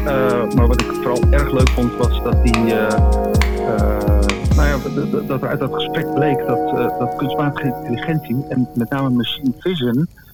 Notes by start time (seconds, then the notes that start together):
Already playing: G#3 D#4 F4 G#4
0.07 shaker
0.29 shaker
0.51 shaker
0.57 kick
0.73 shaker
0.79 finger snap
0.94 shaker
1.16 shaker
1.23 G#3 F#4 A#4 C5 F5, kick
1.38 shaker
1.59 kick, shaker
1.67 finger snap
1.82 shaker
2.03 kick, shaker
2.32 kick
2.47 shaker
2.54 finger snap
2.69 shaker
2.91 shaker
2.98 kick
3.12 shaker
3.35 kick, shaker
3.42 finger snap
3.56 shaker
3.78 kick, shaker
4.01 shaker
4.08 kick
4.23 shaker
4.29 finger snap
4.44 kick, shaker
4.51 D#4 A#4 C#5 F#5, kick, crash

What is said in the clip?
eh, maar wat ik vooral erg leuk vond, was dat hij. eh, eh, nou ja, dat er uit dat gesprek bleek dat, dat kunstmatige intelligentie en met name machine vision